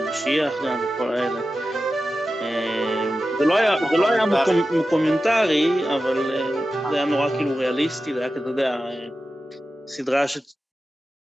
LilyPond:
<<
  \new Staff \with { instrumentName = "Accordion" } { \time 6/8 \key g \major \tempo 4. = 108 e''8 d''8 b'8 a'4 r8 | g'8 a'8 b'8 c''8 d''4 | e''8 d''8 b'8 a'4 b'8 | d''8 g''8 fis''8 e''8. d''16 b'8 |
a'8 b'8 c''8 d''4 r8 | g'8 a'8 b'8 d''8 b'8 a'8 | g'2 r4 | r2. |
r2. | }
  \new Staff \with { instrumentName = "Bouzouki" } { \time 6/8 \key g \major <a, e d' fis'>8 <e d' fis'>8 <a, e d' fis'>8 <a, e d' fis'>8 <a, e d' fis'>8 <e d' fis'>8 | <g, d b g'>8 <d b g'>8 <g, d b g'>8 <g, d b g'>8 <g, d b g'>8 <d b g'>8 | <g, e c' g'>8 <e c' g'>8 <g, e c' g'>8 <g, e c' g'>8 <g, e c' g'>8 <e c' g'>8 | <g, d b g'>8 <d b g'>8 <g, d b g'>8 <g, d b g'>8 <g, d b g'>8 <d b g'>8 |
<a, e d' fis'>8 <e d' fis'>8 <a, e d' fis'>8 <a, e d' fis'>8 <a, e d' fis'>8 <e d' fis'>8 | <g, d b g'>8 <d b g'>8 <g, d b g'>8 <g, d b g'>8 <g, d b g'>8 <d b g'>8 | <b, d a g'>8 <d a g'>8 <b, d a g'>8 <b, d a g'>8 <b, d a g'>8 <d a g'>8 | <b, d a g'>2.~ |
<b, d a g'>2. | }
>>